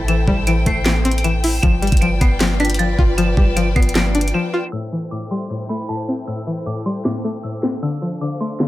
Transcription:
Already playing: A1 C4 E4 A4 C5 G5
0.08 E3 E7, closed hi-hat
0.28 A1 G3, kick
0.47 E3 D7, closed hi-hat
0.66 A1 A3 C7, kick, closed hi-hat
0.86 E3 D7, snare, clap, closed hi-hat
1.05 C4, closed hi-hat
1.11 closed hi-hat
1.18 closed hi-hat
1.24 E3 E7, closed hi-hat
1.44 E4, open hi-hat
1.63 G1 F3 F4 B4 D5 E7, kick, closed hi-hat
1.82 G3, closed hi-hat
1.87 closed hi-hat
1.92 G1, kick, closed hi-hat
1.97 closed hi-hat
2.01 F3 D7, closed hi-hat
2.21 G1 B3 C7, kick, closed hi-hat
2.40 F3, snare, clap, closed hi-hat
2.60 D4 B6, closed hi-hat
2.65 closed hi-hat
2.70 closed hi-hat
2.74 closed hi-hat
2.79 F3 A6, closed hi-hat
2.99 G1 F4, kick
3.18 F3 E7, closed hi-hat
3.37 G1 G3, kick
3.56 F3 D7, closed hi-hat
3.76 G1 B3 C7, kick, closed hi-hat
3.82 closed hi-hat
3.89 closed hi-hat
3.95 F3 D7, snare, clap, closed hi-hat
4.15 D4, closed hi-hat
4.21 closed hi-hat
4.28 closed hi-hat
4.34 F3 E7
4.54 F4
4.72 A2 E4 A4 C5 G5 E6
4.92 E3, closed hi-hat
4.99 closed hi-hat
5.05 closed hi-hat
5.11 A2 D6, closed hi-hat
5.18 closed hi-hat
5.24 closed hi-hat
5.31 G3 C6, closed hi-hat
5.50 A2, closed hi-hat
5.69 A3 B5, closed hi-hat
5.76 closed hi-hat
5.82 closed hi-hat
5.89 A2 A5, closed hi-hat
5.95 closed hi-hat
6.02 closed hi-hat
6.08 C4, closed hi-hat
6.27 A2 E6, closed hi-hat
6.47 E3, closed hi-hat
6.53 closed hi-hat
6.60 closed hi-hat
6.66 A2 D6, closed hi-hat
6.86 G3 C6, closed hi-hat
7.05 A2 D6, snare, clap, closed hi-hat
7.10 closed hi-hat
7.15 closed hi-hat
7.20 closed hi-hat
7.24 A3, closed hi-hat
7.43 A2 E6, closed hi-hat
7.63 C4, snare, clap, closed hi-hat
7.82 D3 D4 C5 F5 E6, closed hi-hat
8.02 F3, closed hi-hat
8.08 closed hi-hat
8.15 closed hi-hat
8.21 D3 D6, closed hi-hat
8.28 closed hi-hat
8.34 closed hi-hat
8.40 A3 C6, closed hi-hat
8.60 D3, snare, clap, closed hi-hat

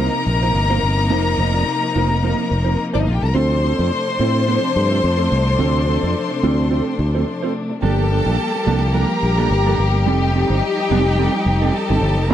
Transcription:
Already playing: C3 F3 A#3 D#4 A#4 A#5
0.00 D#4 F4 C5
0.14 muted clean electric guitar stroke
0.26 A#1, muted clean electric guitar stroke
0.43 A#3 D#4 F4 C5
0.54 G1, muted clean electric guitar stroke
0.70 A#3 D#4 F4 C5
0.82 G1, muted clean electric guitar stroke
0.98 muted clean electric guitar stroke
1.10 F1 A#3 D#4 F4 C5
1.38 F1 A#3 D#4 F4 C5
1.53 A#3 D#4 F4 D5
1.83 muted clean electric guitar stroke
1.96 F1 A#3 D#4 F4 C5
2.12 muted clean electric guitar stroke
2.23 A#3 D#4 F4 C5
2.39 muted clean electric guitar stroke
2.50 F1, muted clean electric guitar stroke
2.65 A#3 D#4 F4 C5
2.78 muted clean electric guitar stroke
2.94 G1 A#3 D4 D#4 F4 C5 D5
3.00 D#4 D#5
3.07 A#1 F4 F5, muted clean electric guitar stroke
3.14 G4 G5
3.22 C2 A4 A5, muted clean electric guitar stroke
3.27 A#4 A#5
3.34 D2 C3 F3 A3 C4 D4 F4 A4 C5 C6
3.63 C4 F4 A4 C5
3.79 F2 C4 F4 A4 C5
3.92 muted clean electric guitar stroke
4.08 muted clean electric guitar stroke
4.20 A2 C4 F4 A4 C5
4.36 muted clean electric guitar stroke
4.47 C4 F4 A4 C5
4.63 muted clean electric guitar stroke
4.76 G2, muted clean electric guitar stroke
4.90 C4 F4 A4 C5
5.03 F2, muted clean electric guitar stroke
5.17 C4 F4 A4 C5
5.31 C2, muted clean electric guitar stroke
5.47 muted clean electric guitar stroke
5.59 D2 C4 F4 A4 C5
5.86 C4 F4 A4 C5
6.03 F2 C4 F4 A4 D5
6.15 muted clean electric guitar stroke
6.30 muted clean electric guitar stroke
6.43 D2 C4 F4 A4 C5
6.58 muted clean electric guitar stroke
6.70 C4 F4 A4 C5
6.87 muted clean electric guitar stroke
6.99 D2, muted clean electric guitar stroke
7.15 C4 F4 A4 C5
7.28 muted clean electric guitar stroke
7.43 C4 F4 A4 C5
7.70 muted clean electric guitar stroke
7.82 G1 F3 G3 A#3 D4 G4 A4 A5
8.11 F3 A#3 D4 A4
8.26 A#1 F3 A#3 D4 A4
8.39 muted clean electric guitar stroke
8.54 muted clean electric guitar stroke
8.66 C2 F3 A#3 D4 A4
8.83 muted clean electric guitar stroke
8.93 F3 A#3 D4 A4 A#4 A#5
9.10 muted clean electric guitar stroke
9.23 A#1, muted clean electric guitar stroke
9.38 F3 A#3 D4 A4
9.51 G1, muted clean electric guitar stroke
9.66 F3 A#3 D4 A4
9.78 G1, muted clean electric guitar stroke
9.95 muted clean electric guitar stroke
10.06 F1 G3 C4 D#4 G4 A4 G5
10.35 G3 C4 D#4 A4
10.50 G1 G3 C4 D#4 C5
10.62 muted clean electric guitar stroke
10.79 muted clean electric guitar stroke
10.91 F1 G3 C4 D#4 A4
11.06 muted clean electric guitar stroke
11.18 G3 C4 D#4 A4
11.35 muted clean electric guitar stroke
11.46 F1, muted clean electric guitar stroke
11.62 G3 C4 D#4 A4
11.73 A4 A5, muted clean electric guitar stroke
11.89 G1 G3 C4 D#4 A4
12.01 G1, muted clean electric guitar stroke
12.17 F1, muted clean electric guitar stroke
12.28 G1 F3 G3 A#3 G4 A#4 A#5

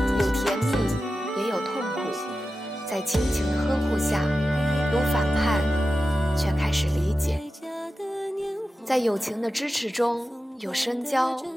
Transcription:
Already playing: C2 G3 C4 D4 G4 B4 D5 G5 D6
0.08 shaker
0.19 kick, cross-stick, shaker
0.34 G3 C4 D4 G4, shaker
0.47 A4, cross-stick, clap, shaker
0.62 mid tom, shaker
0.73 A1 G3 C4 D4 G4 A4 C5, cross-stick
0.89 shaker
1.00 F#4 B4 D5 F#5
1.28 A4
1.82 B4
1.97 F#4
3.14 D2 D3 A3 D4 F#4 A4 C#5 E5 F#5, kick, crash

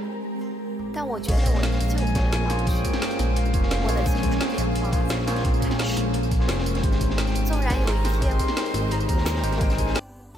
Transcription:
Already playing: G#3 C4 G4 A#4
1.27 A#1 G#3 A#3 C#4 F4 G#4 A#4 C5 C#5 F5, kick, closed hi-hat, crash
1.37 snare, tambourine
1.46 D#5, kick, closed hi-hat, tambourine
1.54 snare
1.63 F5, snare, closed hi-hat
1.72 snare, tambourine
1.80 A#1, closed hi-hat, tambourine
1.98 G#5, closed hi-hat
2.07 tambourine
2.14 A#3 F4 G#4 C5 C#5, kick, snare, closed hi-hat, tambourine
2.24 snare
2.33 A#1, snare, closed hi-hat
2.49 A#3 F4 G#4 C5 C#5, snare, closed hi-hat, tambourine
2.59 closed hi-hat
2.66 A#3 F4 G#4 C5 C#5 G5, kick, closed hi-hat
2.76 tambourine
2.85 kick, closed hi-hat, tambourine
2.93 snare
3.02 snare, closed hi-hat
3.11 closed hi-hat, tambourine
3.19 A#1, snare, closed hi-hat, tambourine
3.36 F5, closed hi-hat
3.45 tambourine
3.53 F1 A#3 F4 G#4 C5 C#5, kick, closed hi-hat, tambourine
3.63 snare
3.71 snare, closed hi-hat
3.80 snare
3.88 A#1 A#3 F4 G#4 C5 C#5, closed hi-hat, tambourine
3.97 snare, closed hi-hat
4.05 A#3 F4 G#4 C5 C#5 G#5, kick, closed hi-hat
4.15 snare, tambourine
4.23 kick, closed hi-hat, tambourine
4.32 snare
4.40 G5, snare, closed hi-hat
4.49 snare, tambourine
4.58 A#1 F5, closed hi-hat, tambourine
4.75 A#1, closed hi-hat
4.85 tambourine
4.92 A#3 F4 G#4 C5 C#5, kick, closed hi-hat, tambourine
5.10 snare, closed hi-hat
5.27 A#3 F4 G#4 C5 C#5, snare, closed hi-hat, tambourine
5.36 snare, closed hi-hat
5.43 A#3 F4 G#4 C5 C#5, kick, closed hi-hat
5.54 tambourine
5.62 kick, closed hi-hat, tambourine
5.71 snare
5.79 snare, closed hi-hat
5.88 closed hi-hat, tambourine
5.97 A#1, snare, closed hi-hat, tambourine
6.14 closed hi-hat
6.23 tambourine
6.31 kick, closed hi-hat, tambourine
6.39 A#3 F4 G#4 C5 C#5, snare
6.48 F1, snare, closed hi-hat
6.58 snare
6.66 closed hi-hat, tambourine
6.75 snare, closed hi-hat
6.82 G#1 G#3 C4 D#4 G4 A#4 C5, kick, closed hi-hat
6.92 snare, tambourine
7.01 kick, closed hi-hat, tambourine
7.10 snare
7.18 G5, snare, closed hi-hat
7.27 snare, tambourine
7.35 G#1, closed hi-hat, tambourine
7.53 G#5, closed hi-hat
7.62 tambourine
7.69 G#3 D#4 G4 A#4 C5 G#5, kick, snare, closed hi-hat, tambourine
7.79 snare
7.87 G#1 A#5, snare, closed hi-hat
8.04 G#3 D#4 G4 A#4 C5, snare, closed hi-hat, tambourine
8.14 C#6, closed hi-hat
8.21 G#3 D#4 G4 A#4 C5 C6, kick, closed hi-hat
8.31 tambourine
8.39 kick, closed hi-hat, tambourine
8.48 snare
8.57 snare, closed hi-hat
8.66 closed hi-hat, tambourine
8.74 G#1, snare, closed hi-hat, tambourine
8.91 A#5, closed hi-hat
8.99 C6, tambourine
9.06 D#2 G#3 D#4 G4 A#4 A#5, kick, closed hi-hat, tambourine
9.10 C5
9.18 snare
9.26 snare, closed hi-hat
9.35 snare
9.43 G#1 G#3 D#4 G4 A#4 C5, closed hi-hat, tambourine
9.52 snare, closed hi-hat
9.60 G3 G#3 D#4 A#4 C5 G5, kick, closed hi-hat
9.70 snare, tambourine
9.78 G#5, kick, closed hi-hat, tambourine
9.86 snare
9.95 snare, closed hi-hat

